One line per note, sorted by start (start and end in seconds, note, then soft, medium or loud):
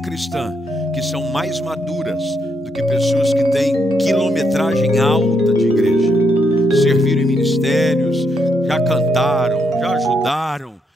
0.00 0.63 F#2 medium
0.00 0.18 F3 soft
0.00 0.53 C4 soft
0.00 0.29 F#5 medium
0.32 0.67 F4 soft
0.32 0.66 F5 medium
0.67 2.71 D#3 soft
0.67 0.74 D#5 medium
0.74 0.80 D#5 medium
0.80 0.87 D#5 soft
0.87 0.94 D#5 soft
0.94 1.01 D#5 medium
1.01 1.58 C#4 soft
1.01 1.06 D#5 soft
1.06 1.14 D#5 medium
1.14 1.21 D#5 soft
1.21 1.28 D#5 medium
1.28 1.35 D#5 soft
1.35 1.93 F4 soft
1.35 1.42 D#5 medium
1.42 1.49 D#5 soft
1.49 1.56 D#5 medium
1.56 1.63 D#5 soft
1.63 1.70 D#5 medium
1.70 2.27 F3 soft
1.70 1.76 D#5 soft
1.76 1.83 D#5 medium
1.83 1.90 D#5 soft
1.90 1.96 D#5 medium
1.96 2.03 D#5 soft
2.03 2.09 D#5 medium
2.08 2.62 C#4 soft
2.08 2.16 D#5 soft
2.16 2.23 D#5 medium
2.23 2.30 D#5 soft
2.30 2.37 D#5 medium
2.42 2.76 F4 soft
2.75 4.70 A#2 medium
2.75 2.83 C#5 medium
2.83 2.90 C#5 medium
2.90 3.19 C#4 medium
2.90 2.96 C#5 medium
2.96 3.03 C#5 medium
3.03 3.10 C#5 medium
3.09 3.25 C4 soft
3.09 3.17 C#5 medium
3.17 3.25 C#5 medium
3.25 3.52 C#4 medium
3.25 3.32 C#5 medium
3.32 3.39 C#5 medium
3.39 3.59 C4 soft
3.39 3.45 C#5 medium
3.45 3.52 C#5 medium
3.52 3.60 C#5 medium
3.58 3.85 C#4 medium
3.58 3.71 C#5 medium
3.74 4.01 G3 medium
3.74 3.91 A#4 medium
3.91 4.17 C#4 medium
3.91 4.08 C#5 medium
4.07 4.34 G4 medium
4.07 4.39 D#5 loud
4.24 4.51 C#4 soft
4.40 4.67 G3 medium
4.40 4.72 C#5 medium
4.57 4.74 G4 medium
4.72 6.65 A#2 medium
4.72 4.89 C5 medium
4.89 5.16 A#3 medium
4.89 5.06 G#4 medium
5.06 5.23 G#3 medium
5.06 5.37 A#4 medium
5.22 5.48 A#3 medium
5.39 5.55 G#3 soft
5.39 5.55 G#4 medium
5.56 5.82 A#3 medium
5.56 5.72 F4 medium
5.70 5.97 D#4 medium
5.70 5.79 G4 medium
5.79 5.86 G4 medium
5.86 6.14 A#3 medium
5.86 5.93 G4 medium
5.93 6.00 G4 medium
6.00 6.30 F3 medium
6.00 6.08 G4 medium
6.08 6.15 G4 medium
6.15 6.21 G4 medium
6.20 6.47 A#3 medium
6.20 6.29 G4 medium
6.29 6.36 G4 medium
6.36 6.63 D#4 medium
6.36 6.43 G4 medium
6.43 6.51 G4 medium
6.51 6.70 F3 medium
6.51 6.58 G4 medium
6.58 6.66 G4 medium
6.71 8.66 C#3 medium
6.71 7.33 G#4 loud
6.87 7.13 C4 medium
7.04 7.19 A#3 medium
7.19 7.45 C4 medium
7.37 7.52 A#3 soft
7.37 7.68 A#4 medium
7.53 7.79 C4 medium
7.70 7.96 F3 medium
7.70 8.34 C5 medium
7.86 8.12 C4 medium
8.04 8.30 F4 medium
8.20 8.46 C4 soft
8.37 8.63 F3 medium
8.37 8.69 C#5 medium
8.52 8.69 F4 medium
8.71 10.29 B2 medium
8.71 8.78 D#5 medium
8.78 8.86 D#5 medium
8.86 9.14 A#4 medium
8.86 8.93 D#5 medium
8.93 9.00 D#5 medium
9.00 9.08 D#5 medium
9.05 9.21 G#4 soft
9.05 9.15 D#5 medium
9.15 9.23 D#5 medium
9.22 9.48 A#4 medium
9.22 9.30 D#5 medium
9.30 9.38 D#5 medium
9.38 9.55 G#4 soft
9.38 9.45 D#5 medium
9.45 9.52 D#5 medium
9.52 9.82 A#4 medium
9.52 9.60 D#5 medium
9.60 9.68 D#5 medium
9.72 9.99 A#3 soft
9.72 9.88 F5 medium
9.89 10.15 A#4 medium
9.89 10.05 F#5 medium
10.05 10.29 F#4 medium
10.05 10.22 G#5 medium
10.21 10.29 A#4 soft
10.21 10.29 F#5 medium